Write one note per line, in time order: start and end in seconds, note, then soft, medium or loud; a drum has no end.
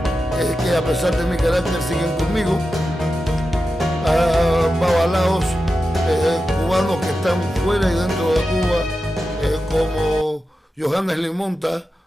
0.04 0.27 B1 loud
0.04 0.45 B2 medium
0.04 0.46 F#3 medium
0.04 0.46 C#4 medium
0.04 0.27 D#4 loud
0.04 0.45 D#4 medium
0.04 0.43 F#4 medium
0.04 0.27 B4 loud
0.04 0.27 C#5 loud
0.04 kick medium
0.04 closed hi-hat medium
0.04 tambourine soft
0.19 closed hi-hat soft
0.31 0.54 B1 medium
0.31 0.54 D#4 loud
0.31 0.54 B4 medium
0.31 0.54 D#5 loud
0.31 closed hi-hat medium
0.31 tambourine medium
0.45 0.84 C#4 medium
0.45 0.85 D#4 medium
0.45 0.85 F#4 medium
0.45 closed hi-hat soft
0.58 0.81 B1 medium
0.58 0.81 D#4 medium
0.58 0.81 B4 medium
0.58 0.81 C#5 medium
0.58 snare loud
0.58 tambourine medium
0.72 snare soft
0.72 closed hi-hat soft
0.85 1.08 B1 medium
0.85 1.10 F#3 medium
0.85 1.11 C#4 medium
0.85 1.08 D#4 medium
0.85 1.12 D#4 medium
0.85 1.13 F#4 medium
0.85 1.08 B4 medium
0.85 1.08 C#5 medium
0.85 closed hi-hat medium
0.85 tambourine medium
0.99 closed hi-hat medium
1.11 1.35 B1 loud
1.11 1.64 F#3 medium
1.11 1.65 C#4 medium
1.11 1.34 D#4 medium
1.11 1.67 D#4 medium
1.11 1.67 F#4 medium
1.11 1.34 B4 medium
1.11 1.35 D#5 medium
1.11 kick medium
1.11 closed hi-hat medium
1.11 tambourine medium
1.39 1.61 B1 loud
1.39 1.61 D#4 medium
1.39 1.61 B4 medium
1.39 1.61 C#5 medium
1.39 kick medium
1.39 closed hi-hat medium
1.53 closed hi-hat medium
1.65 1.88 B1 medium
1.65 1.91 F#3 medium
1.65 1.92 C#4 medium
1.65 1.88 D#4 loud
1.65 1.93 D#4 medium
1.65 1.93 F#4 medium
1.65 1.88 B4 loud
1.65 1.88 C#5 loud
1.65 snare loud
1.65 tambourine medium
1.92 2.15 D2 medium
1.92 2.19 F#3 medium
1.92 2.20 C#4 medium
1.92 2.14 D#4 medium
1.92 2.20 D#4 medium
1.92 2.21 F#4 medium
1.92 2.15 B4 medium
1.92 2.15 C#5 medium
1.92 closed hi-hat medium
1.92 tambourine soft
2.06 closed hi-hat medium
2.19 2.41 D#2 loud
2.19 2.96 A#2 medium
2.19 2.60 D#3 medium
2.19 2.60 F3 medium
2.19 2.60 A#3 medium
2.19 2.59 D#4 loud
2.19 2.41 F4 loud
2.19 2.42 A#4 loud
2.19 2.58 A#4 loud
2.19 2.42 D#5 loud
2.19 kick loud
2.19 closed hi-hat loud
2.33 closed hi-hat soft
2.46 2.68 D#2 medium
2.46 2.68 F4 loud
2.46 2.68 A#4 loud
2.46 2.68 D#5 loud
2.46 closed hi-hat medium
2.46 tambourine medium
2.59 2.99 A#3 soft
2.59 3.00 D#4 medium
2.59 3.00 A#4 medium
2.59 closed hi-hat soft
2.72 2.95 D#2 medium
2.72 2.95 F4 medium
2.72 2.95 A#4 medium
2.72 2.95 D#5 medium
2.72 snare loud
2.72 tambourine medium
2.86 closed hi-hat soft
2.99 3.22 D#2 medium
2.99 3.25 F3 medium
2.99 3.26 A#3 medium
2.99 3.27 D#4 medium
2.99 3.22 F4 medium
2.99 3.22 A#4 medium
2.99 3.28 A#4 medium
2.99 3.22 D#5 medium
2.99 closed hi-hat medium
2.99 tambourine soft
3.12 closed hi-hat medium
3.26 3.49 D#2 loud
3.26 3.79 F3 medium
3.26 3.80 A#3 medium
3.26 3.81 D#4 medium
3.26 3.48 F4 medium
3.26 3.49 A#4 medium
3.26 3.81 A#4 medium
3.26 3.49 D#5 medium
3.26 kick medium
3.26 closed hi-hat loud
3.26 tambourine medium
3.53 3.75 D#2 medium
3.53 3.75 F4 medium
3.53 3.75 A#4 medium
3.53 3.76 D#5 medium
3.53 kick medium
3.53 closed hi-hat medium
3.66 closed hi-hat medium
3.80 4.03 D#2 loud
3.80 4.05 F3 medium
3.80 4.06 A#3 medium
3.80 4.07 D#4 medium
3.80 4.02 F4 loud
3.80 4.02 A#4 medium
3.80 4.08 A#4 medium
3.80 4.02 C#5 loud
3.80 snare loud
3.80 tambourine medium
4.07 4.29 D#2 medium
4.07 4.33 F3 medium
4.07 4.34 A#3 medium
4.07 4.34 D#4 medium
4.07 4.29 F4 medium
4.07 4.29 A#4 medium
4.07 4.35 A#4 medium
4.07 4.29 F5 loud
4.07 kick medium
4.07 closed hi-hat medium
4.07 tambourine soft
4.20 closed hi-hat soft
4.33 4.56 E2 loud
4.33 5.11 B2 medium
4.33 4.74 E3 medium
4.33 4.74 B3 medium
4.33 4.56 F#4 loud
4.33 4.74 F#4 loud
4.33 4.56 G#4 loud
4.33 4.72 G#4 medium
4.33 4.56 E5 loud
4.33 kick loud
4.33 closed hi-hat medium
4.33 tambourine soft
4.48 closed hi-hat soft
4.60 4.83 E2 medium
4.60 4.83 F#4 loud
4.60 4.83 G#4 medium
4.60 4.83 E5 loud
4.60 closed hi-hat medium
4.60 tambourine soft
4.74 5.13 B3 medium
4.74 5.14 F#4 medium
4.74 5.14 G#4 medium
4.74 closed hi-hat soft
4.87 5.09 E2 loud
4.87 5.09 F#4 medium
4.87 5.10 G#4 medium
4.87 5.10 E5 medium
4.87 snare loud
4.87 tambourine medium
5.01 closed hi-hat soft
5.14 5.36 E2 medium
5.14 5.39 E3 medium
5.14 5.40 B3 medium
5.14 5.36 F#4 medium
5.14 5.41 F#4 medium
5.14 5.36 G#4 medium
5.14 5.41 G#4 medium
5.14 5.37 E5 medium
5.14 closed hi-hat medium
5.14 tambourine soft
5.27 closed hi-hat medium
5.40 5.63 E2 loud
5.40 5.93 E3 medium
5.40 5.94 B3 medium
5.40 5.63 F#4 medium
5.40 5.95 F#4 medium
5.40 5.63 G#4 medium
5.40 5.95 G#4 medium
5.40 5.63 F#5 medium
5.40 kick medium
5.40 closed hi-hat medium
5.40 tambourine medium
5.54 closed hi-hat soft
5.67 5.90 E2 medium
5.67 5.90 F#4 medium
5.67 5.90 G#4 medium
5.67 5.90 E5 medium
5.67 kick medium
5.67 closed hi-hat medium
5.67 tambourine soft
5.82 closed hi-hat medium
5.94 6.17 E2 loud
5.94 6.20 E3 medium
5.94 6.21 B3 medium
5.94 6.17 F#4 loud
5.94 6.21 F#4 medium
5.94 6.17 G#4 loud
5.94 6.22 G#4 medium
5.94 6.17 E5 loud
5.94 snare loud
5.94 tambourine medium
6.09 closed hi-hat soft
6.21 6.44 F2 medium
6.21 6.48 E3 medium
6.21 6.48 B3 medium
6.21 6.43 F#4 medium
6.21 6.49 F#4 medium
6.21 6.44 G#4 medium
6.21 6.49 G#4 medium
6.21 6.44 E5 medium
6.21 closed hi-hat medium
6.21 tambourine soft
6.35 closed hi-hat soft
6.48 6.88 F#2 medium
6.48 6.71 F#2 loud
6.48 6.89 C#3 medium
6.48 7.25 C#3 medium
6.48 6.89 F#3 medium
6.48 6.88 A#3 medium
6.48 6.88 C#4 medium
6.48 6.70 F#4 loud
6.48 6.70 A#4 loud
6.48 6.87 A#4 medium
6.48 6.70 C#5 loud
6.48 kick loud
6.48 closed hi-hat loud
6.48 tambourine soft
6.75 6.97 F#2 medium
6.75 6.97 F#4 loud
6.75 6.97 A#4 medium
6.75 6.97 C#5 loud
6.75 closed hi-hat medium
6.75 tambourine medium
6.88 7.27 F#3 soft
6.88 7.28 A#3 medium
6.88 7.29 C#4 medium
6.88 7.29 A#4 medium
6.88 closed hi-hat soft
7.02 7.24 F#2 loud
7.02 7.24 F#4 medium
7.02 7.24 A#4 medium
7.02 7.24 D#5 medium
7.02 snare loud
7.02 tambourine medium
7.15 snare soft
7.15 closed hi-hat soft
7.28 7.51 F#2 medium
7.28 7.54 F#3 medium
7.28 7.55 A#3 medium
7.28 7.56 C#4 medium
7.28 7.51 F#4 medium
7.28 7.51 A#4 medium
7.28 7.56 A#4 medium
7.28 7.51 C#5 medium
7.28 closed hi-hat medium
7.28 tambourine medium
7.42 closed hi-hat medium
7.55 7.78 F#2 loud
7.55 8.08 F#3 medium
7.55 8.08 A#3 medium
7.55 8.09 C#4 medium
7.55 7.77 F#4 medium
7.55 7.78 A#4 medium
7.55 8.10 A#4 medium
7.55 7.78 C#5 medium
7.55 kick medium
7.55 closed hi-hat medium
7.55 tambourine medium
7.82 8.05 F#2 loud
7.82 8.04 F#4 medium
7.82 8.05 A#4 medium
7.82 8.05 D#5 medium
7.82 kick medium
7.82 closed hi-hat medium
7.82 tambourine soft
7.96 closed hi-hat medium
8.09 8.31 F#2 loud
8.09 8.34 F#3 medium
8.09 8.35 A#3 medium
8.09 8.36 C#4 medium
8.09 8.31 F#4 loud
8.09 8.31 A#4 medium
8.09 8.37 A#4 medium
8.09 8.32 C#5 loud
8.09 snare loud
8.09 tambourine medium
8.35 8.58 G1 medium
8.35 8.63 F#3 medium
8.35 8.63 A#3 medium
8.35 8.64 C#4 medium
8.35 8.58 F#4 medium
8.35 8.58 A#4 medium
8.35 8.64 A#4 medium
8.35 8.58 D#5 medium
8.35 9.40 D#5 loud
8.35 kick medium
8.35 closed hi-hat medium
8.35 tambourine soft
8.49 closed hi-hat medium
8.62 8.85 G#1 loud
8.62 9.40 G#2 medium
8.62 9.40 D#3 medium
8.62 8.85 G#4 medium
8.62 8.85 B4 medium
8.62 8.85 D#5 medium
8.62 kick medium
8.62 closed hi-hat medium
8.76 closed hi-hat soft
8.89 9.11 G#4 medium
8.89 9.12 B4 medium
8.89 9.12 D#5 medium
8.89 closed hi-hat medium
9.03 9.14 G#1 medium
9.03 closed hi-hat soft
9.16 9.39 G#1 loud
9.16 9.38 G#4 medium
9.16 9.39 B4 medium
9.16 9.39 D#5 medium
9.16 snare loud
9.30 snare soft
9.30 closed hi-hat soft
9.43 9.65 G#1 medium
9.43 9.65 G#4 medium
9.43 9.66 B4 medium
9.43 9.66 D#5 medium
9.43 kick medium
9.43 closed hi-hat medium
9.56 closed hi-hat medium
9.70 9.93 G#1 medium
9.70 9.92 G#4 medium
9.70 9.92 B4 medium
9.70 10.21 D#5 medium
9.70 9.93 F5 medium
9.70 kick medium
9.70 closed hi-hat medium
9.84 closed hi-hat soft
9.97 10.19 G#1 medium
9.97 10.19 G#4 medium
9.97 10.19 B4 medium
9.97 10.19 D#5 medium
9.97 closed hi-hat medium
10.11 closed hi-hat soft